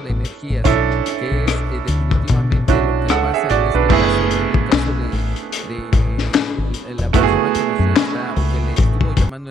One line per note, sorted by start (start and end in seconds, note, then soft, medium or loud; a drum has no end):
0.00 0.61 C#4 medium
0.00 0.62 D4 medium
0.00 0.62 E4 medium
0.00 0.66 A4 medium
0.09 0.23 A1 medium
0.25 closed hi-hat medium
0.50 0.63 A1 medium
0.64 1.00 B1 loud
0.64 2.64 C#4 medium
0.64 2.64 D4 medium
0.64 2.65 E4 medium
0.64 2.65 A4 medium
0.64 kick loud
0.64 closed hi-hat medium
0.91 cross-stick soft
1.06 cross-stick soft
1.06 closed hi-hat medium
1.31 1.79 B1 medium
1.47 cross-stick loud
1.47 closed hi-hat medium
1.88 2.22 D2 medium
1.88 closed hi-hat medium
2.11 kick medium
2.11 cross-stick soft
2.28 2.64 B2 loud
2.28 kick medium
2.28 closed hi-hat medium
2.52 kick medium
2.68 3.10 B1 medium
2.68 3.09 C#4 medium
2.68 3.09 D4 soft
2.68 3.09 E4 soft
2.68 3.10 F#4 medium
2.68 kick medium
2.68 closed hi-hat medium
3.08 3.30 C#2 medium
3.08 3.33 A4 soft
3.08 3.32 F#5 medium
3.08 cross-stick loud
3.08 closed hi-hat medium
3.34 3.49 G#4 soft
3.34 3.49 E5 medium
3.50 3.70 A1 medium
3.50 3.73 F#4 soft
3.50 3.73 D5 medium
3.50 closed hi-hat soft
3.74 3.88 B1 medium
3.74 4.13 D4 soft
3.74 4.13 B4 medium
3.89 4.45 F#1 loud
3.89 7.10 A3 medium
3.89 7.11 B3 medium
3.89 7.11 E4 medium
3.89 7.11 G#4 medium
3.89 kick loud
3.89 crash loud
4.31 closed hi-hat medium
4.54 muted fingered electric bass stroke soft
4.54 kick medium
4.72 5.06 B1 medium
4.72 snare loud
4.72 clap medium
4.72 closed hi-hat medium
5.12 5.33 A1 loud
5.12 open hi-hat soft
5.36 closed hi-hat soft
5.52 closed hi-hat medium
5.78 muted fingered electric bass stroke soft
5.93 6.27 A1 loud
5.93 kick loud
5.93 closed hi-hat medium
6.18 snare soft
6.33 muted fingered electric bass stroke soft
6.33 snare loud
6.33 clap medium
6.33 closed hi-hat medium
6.58 6.72 G#1 medium
6.74 closed hi-hat medium
6.98 7.12 E1 loud
6.98 closed hi-hat soft
7.13 7.35 F#1 loud
7.13 9.29 A3 medium
7.13 9.29 B3 medium
7.13 9.29 E4 medium
7.13 7.23 F#4 medium
7.13 kick loud
7.13 closed hi-hat medium
7.23 9.29 G#4 medium
7.55 muted fingered electric bass stroke soft
7.55 closed hi-hat medium
7.79 7.93 F#2 loud
7.96 snare loud
7.96 clap medium
7.96 closed hi-hat medium
8.36 8.71 C#2 medium
8.36 open hi-hat soft
8.76 9.12 A1 loud
8.76 kick loud
8.76 closed hi-hat medium
9.01 kick medium
9.17 9.29 F#1 loud
9.17 kick medium
9.17 closed hi-hat medium